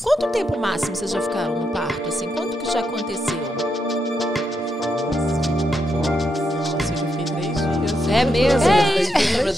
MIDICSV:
0, 0, Header, 1, 6, 480
1, 0, Start_track
1, 0, Key_signature, -2, "major"
1, 0, Tempo, 612245
1, 172, Time_signature, 4, 2, 24, 8
1, 6978, End_track
2, 0, Start_track
2, 0, Title_t, "Synth texture"
2, 0, Program_c, 0, 99
2, 171, Note_on_c, 0, 74, 79
2, 173, Note_on_c, 0, 86, 80
2, 6978, Note_off_c, 0, 74, 0
2, 6978, Note_off_c, 0, 86, 0
2, 6978, End_track
3, 0, Start_track
3, 0, Title_t, "Tine electric piano"
3, 0, Program_c, 1, 4
3, 144, Note_on_c, 1, 58, 67
3, 158, Note_on_c, 1, 65, 61
3, 178, Note_on_c, 1, 69, 58
3, 194, Note_on_c, 1, 74, 70
3, 850, Note_off_c, 1, 58, 0
3, 857, Note_off_c, 1, 65, 0
3, 867, Note_off_c, 1, 69, 0
3, 869, Note_on_c, 1, 58, 75
3, 875, Note_off_c, 1, 74, 0
3, 887, Note_on_c, 1, 65, 70
3, 900, Note_on_c, 1, 69, 66
3, 917, Note_on_c, 1, 74, 86
3, 2053, Note_off_c, 1, 58, 0
3, 2061, Note_off_c, 1, 65, 0
3, 2068, Note_off_c, 1, 69, 0
3, 2076, Note_off_c, 1, 74, 0
3, 2082, Note_on_c, 1, 58, 66
3, 2089, Note_on_c, 1, 65, 57
3, 2097, Note_on_c, 1, 69, 61
3, 2106, Note_on_c, 1, 77, 68
3, 2227, Note_off_c, 1, 58, 0
3, 2230, Note_off_c, 1, 65, 0
3, 2235, Note_off_c, 1, 69, 0
3, 2239, Note_off_c, 1, 77, 0
3, 2798, Note_on_c, 1, 58, 68
3, 2804, Note_on_c, 1, 65, 57
3, 2814, Note_on_c, 1, 69, 64
3, 2821, Note_on_c, 1, 74, 73
3, 3257, Note_off_c, 1, 58, 0
3, 3260, Note_off_c, 1, 65, 0
3, 3265, Note_off_c, 1, 69, 0
3, 3269, Note_off_c, 1, 74, 0
3, 3286, Note_on_c, 1, 58, 69
3, 3295, Note_on_c, 1, 65, 62
3, 3300, Note_on_c, 1, 69, 63
3, 3310, Note_on_c, 1, 74, 75
3, 3741, Note_off_c, 1, 58, 0
3, 3746, Note_off_c, 1, 65, 0
3, 3748, Note_off_c, 1, 69, 0
3, 3753, Note_off_c, 1, 74, 0
3, 3760, Note_on_c, 1, 58, 68
3, 3770, Note_on_c, 1, 65, 62
3, 3778, Note_on_c, 1, 69, 59
3, 3787, Note_on_c, 1, 74, 75
3, 3978, Note_off_c, 1, 58, 0
3, 3983, Note_off_c, 1, 65, 0
3, 3985, Note_on_c, 1, 51, 67
3, 3987, Note_off_c, 1, 69, 0
3, 3991, Note_off_c, 1, 74, 0
3, 4004, Note_on_c, 1, 62, 67
3, 4017, Note_on_c, 1, 67, 60
3, 4036, Note_on_c, 1, 77, 74
3, 4690, Note_off_c, 1, 51, 0
3, 4700, Note_off_c, 1, 62, 0
3, 4707, Note_off_c, 1, 67, 0
3, 4709, Note_on_c, 1, 51, 76
3, 4716, Note_off_c, 1, 77, 0
3, 4727, Note_on_c, 1, 62, 70
3, 4741, Note_on_c, 1, 67, 72
3, 4758, Note_on_c, 1, 77, 91
3, 5893, Note_off_c, 1, 51, 0
3, 5902, Note_off_c, 1, 62, 0
3, 5908, Note_off_c, 1, 67, 0
3, 5917, Note_off_c, 1, 77, 0
3, 5920, Note_on_c, 1, 51, 64
3, 5930, Note_on_c, 1, 62, 64
3, 5938, Note_on_c, 1, 67, 62
3, 5943, Note_on_c, 1, 79, 74
3, 6066, Note_off_c, 1, 51, 0
3, 6071, Note_off_c, 1, 62, 0
3, 6075, Note_off_c, 1, 67, 0
3, 6078, Note_off_c, 1, 79, 0
3, 6637, Note_on_c, 1, 51, 66
3, 6645, Note_on_c, 1, 62, 62
3, 6653, Note_on_c, 1, 67, 68
3, 6661, Note_on_c, 1, 77, 79
3, 6978, Note_off_c, 1, 51, 0
3, 6978, Note_off_c, 1, 62, 0
3, 6978, Note_off_c, 1, 67, 0
3, 6978, Note_off_c, 1, 77, 0
3, 6978, End_track
4, 0, Start_track
4, 0, Title_t, "String machine"
4, 0, Program_c, 2, 50
4, 167, Note_on_c, 2, 62, 82
4, 170, Note_on_c, 2, 69, 73
4, 171, Note_on_c, 2, 58, 66
4, 3980, Note_off_c, 2, 58, 0
4, 3980, Note_off_c, 2, 69, 0
4, 4011, Note_on_c, 2, 51, 73
4, 4011, Note_on_c, 2, 65, 68
4, 4013, Note_on_c, 2, 67, 83
4, 6978, Note_off_c, 2, 51, 0
4, 6978, Note_off_c, 2, 62, 0
4, 6978, Note_off_c, 2, 65, 0
4, 6978, Note_off_c, 2, 67, 0
4, 6978, End_track
5, 0, Start_track
5, 0, Title_t, "Fingered electric bass"
5, 0, Program_c, 3, 33
5, 4013, Note_on_c, 3, 39, 87
5, 4917, Note_off_c, 3, 39, 0
5, 5335, Note_on_c, 3, 34, 73
5, 5417, Note_off_c, 3, 34, 0
5, 5931, Note_on_c, 3, 39, 87
5, 6836, Note_off_c, 3, 39, 0
5, 6978, End_track
6, 0, Start_track
6, 0, Title_t, "Drums"
6, 175, Note_on_c, 9, 82, 39
6, 254, Note_off_c, 9, 82, 0
6, 299, Note_on_c, 9, 82, 19
6, 378, Note_off_c, 9, 82, 0
6, 416, Note_on_c, 9, 82, 67
6, 495, Note_off_c, 9, 82, 0
6, 540, Note_on_c, 9, 82, 28
6, 619, Note_off_c, 9, 82, 0
6, 649, Note_on_c, 9, 37, 69
6, 656, Note_on_c, 9, 82, 37
6, 728, Note_off_c, 9, 37, 0
6, 735, Note_off_c, 9, 82, 0
6, 778, Note_on_c, 9, 82, 19
6, 856, Note_off_c, 9, 82, 0
6, 892, Note_on_c, 9, 82, 65
6, 970, Note_off_c, 9, 82, 0
6, 1014, Note_on_c, 9, 82, 31
6, 1093, Note_off_c, 9, 82, 0
6, 1131, Note_on_c, 9, 82, 40
6, 1210, Note_off_c, 9, 82, 0
6, 1258, Note_on_c, 9, 82, 18
6, 1336, Note_off_c, 9, 82, 0
6, 1371, Note_on_c, 9, 82, 63
6, 1450, Note_off_c, 9, 82, 0
6, 1487, Note_on_c, 9, 37, 77
6, 1494, Note_on_c, 9, 82, 32
6, 1566, Note_off_c, 9, 37, 0
6, 1573, Note_off_c, 9, 82, 0
6, 1612, Note_on_c, 9, 82, 39
6, 1691, Note_off_c, 9, 82, 0
6, 1734, Note_on_c, 9, 82, 19
6, 1812, Note_off_c, 9, 82, 0
6, 1853, Note_on_c, 9, 82, 67
6, 1931, Note_off_c, 9, 82, 0
6, 1976, Note_on_c, 9, 82, 30
6, 2054, Note_off_c, 9, 82, 0
6, 2094, Note_on_c, 9, 82, 41
6, 2172, Note_off_c, 9, 82, 0
6, 2217, Note_on_c, 9, 82, 21
6, 2296, Note_off_c, 9, 82, 0
6, 2333, Note_on_c, 9, 82, 74
6, 2412, Note_off_c, 9, 82, 0
6, 2457, Note_on_c, 9, 82, 29
6, 2535, Note_off_c, 9, 82, 0
6, 2571, Note_on_c, 9, 37, 75
6, 2578, Note_on_c, 9, 82, 39
6, 2650, Note_off_c, 9, 37, 0
6, 2657, Note_off_c, 9, 82, 0
6, 2701, Note_on_c, 9, 82, 19
6, 2780, Note_off_c, 9, 82, 0
6, 2814, Note_on_c, 9, 82, 75
6, 2892, Note_off_c, 9, 82, 0
6, 2939, Note_on_c, 9, 82, 32
6, 3017, Note_off_c, 9, 82, 0
6, 3056, Note_on_c, 9, 82, 42
6, 3135, Note_off_c, 9, 82, 0
6, 3178, Note_on_c, 9, 82, 18
6, 3257, Note_off_c, 9, 82, 0
6, 3295, Note_on_c, 9, 82, 65
6, 3374, Note_off_c, 9, 82, 0
6, 3415, Note_on_c, 9, 37, 81
6, 3422, Note_on_c, 9, 82, 34
6, 3494, Note_off_c, 9, 37, 0
6, 3500, Note_off_c, 9, 82, 0
6, 3540, Note_on_c, 9, 82, 39
6, 3619, Note_off_c, 9, 82, 0
6, 3662, Note_on_c, 9, 82, 20
6, 3740, Note_off_c, 9, 82, 0
6, 3780, Note_on_c, 9, 82, 72
6, 3858, Note_off_c, 9, 82, 0
6, 3903, Note_on_c, 9, 82, 30
6, 3982, Note_off_c, 9, 82, 0
6, 4016, Note_on_c, 9, 82, 40
6, 4095, Note_off_c, 9, 82, 0
6, 4141, Note_on_c, 9, 82, 22
6, 4219, Note_off_c, 9, 82, 0
6, 4259, Note_on_c, 9, 82, 79
6, 4338, Note_off_c, 9, 82, 0
6, 4380, Note_on_c, 9, 82, 31
6, 4458, Note_off_c, 9, 82, 0
6, 4490, Note_on_c, 9, 37, 76
6, 4497, Note_on_c, 9, 82, 39
6, 4568, Note_off_c, 9, 37, 0
6, 4575, Note_off_c, 9, 82, 0
6, 4618, Note_on_c, 9, 82, 20
6, 4697, Note_off_c, 9, 82, 0
6, 4734, Note_on_c, 9, 82, 75
6, 4812, Note_off_c, 9, 82, 0
6, 4856, Note_on_c, 9, 82, 35
6, 4935, Note_off_c, 9, 82, 0
6, 4976, Note_on_c, 9, 82, 41
6, 5054, Note_off_c, 9, 82, 0
6, 5096, Note_on_c, 9, 82, 19
6, 5175, Note_off_c, 9, 82, 0
6, 5212, Note_on_c, 9, 82, 68
6, 5290, Note_off_c, 9, 82, 0
6, 5329, Note_on_c, 9, 37, 80
6, 5336, Note_on_c, 9, 82, 34
6, 5408, Note_off_c, 9, 37, 0
6, 5415, Note_off_c, 9, 82, 0
6, 5456, Note_on_c, 9, 82, 41
6, 5534, Note_off_c, 9, 82, 0
6, 5581, Note_on_c, 9, 82, 22
6, 5660, Note_off_c, 9, 82, 0
6, 5694, Note_on_c, 9, 82, 73
6, 5773, Note_off_c, 9, 82, 0
6, 5819, Note_on_c, 9, 82, 31
6, 5898, Note_off_c, 9, 82, 0
6, 5936, Note_on_c, 9, 82, 42
6, 6014, Note_off_c, 9, 82, 0
6, 6060, Note_on_c, 9, 82, 20
6, 6138, Note_off_c, 9, 82, 0
6, 6176, Note_on_c, 9, 82, 75
6, 6254, Note_off_c, 9, 82, 0
6, 6301, Note_on_c, 9, 82, 30
6, 6379, Note_off_c, 9, 82, 0
6, 6412, Note_on_c, 9, 37, 68
6, 6419, Note_on_c, 9, 82, 39
6, 6490, Note_off_c, 9, 37, 0
6, 6497, Note_off_c, 9, 82, 0
6, 6539, Note_on_c, 9, 82, 22
6, 6618, Note_off_c, 9, 82, 0
6, 6659, Note_on_c, 9, 82, 74
6, 6737, Note_off_c, 9, 82, 0
6, 6779, Note_on_c, 9, 82, 34
6, 6857, Note_off_c, 9, 82, 0
6, 6895, Note_on_c, 9, 82, 45
6, 6973, Note_off_c, 9, 82, 0
6, 6978, End_track
0, 0, End_of_file